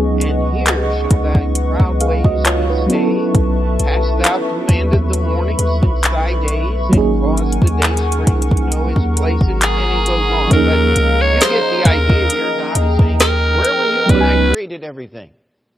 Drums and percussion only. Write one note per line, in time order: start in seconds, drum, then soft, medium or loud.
0.21 closed hi-hat medium
0.66 clap loud
0.66 closed hi-hat medium
1.11 kick loud
1.11 closed hi-hat medium
1.35 kick medium
1.55 closed hi-hat medium
1.80 kick medium
2.01 closed hi-hat medium
2.24 kick medium
2.45 clap loud
2.45 closed hi-hat medium
2.90 closed hi-hat medium
3.35 kick loud
3.35 closed hi-hat medium
3.79 closed hi-hat medium
4.24 clap loud
4.24 closed hi-hat medium
4.69 kick loud
4.69 closed hi-hat medium
4.93 kick medium
5.13 closed hi-hat medium
5.59 closed hi-hat medium
5.83 kick medium
6.03 clap loud
6.03 closed hi-hat medium
6.48 closed hi-hat medium
6.93 kick loud
6.93 closed hi-hat medium
7.37 closed hi-hat medium
7.52 closed hi-hat medium
7.62 kick medium
7.67 closed hi-hat medium
7.82 clap loud
7.82 closed hi-hat medium
7.97 closed hi-hat medium
8.12 closed hi-hat medium
8.27 kick medium
8.27 closed hi-hat medium
8.42 closed hi-hat medium
8.51 kick medium
8.57 closed hi-hat soft
8.72 closed hi-hat medium
8.96 kick medium
9.17 closed hi-hat medium
9.41 kick medium
9.61 clap loud
9.61 closed hi-hat medium
10.06 closed hi-hat medium
10.51 kick loud
10.51 closed hi-hat medium
10.96 closed hi-hat medium
11.41 snare loud
11.41 closed hi-hat medium
11.85 kick loud
11.85 closed hi-hat medium
12.10 kick loud
12.30 closed hi-hat medium
12.75 closed hi-hat medium
12.99 kick medium
13.20 cross-stick medium
13.20 snare loud
13.20 closed hi-hat medium
13.65 closed hi-hat medium
14.09 kick loud
14.09 closed hi-hat medium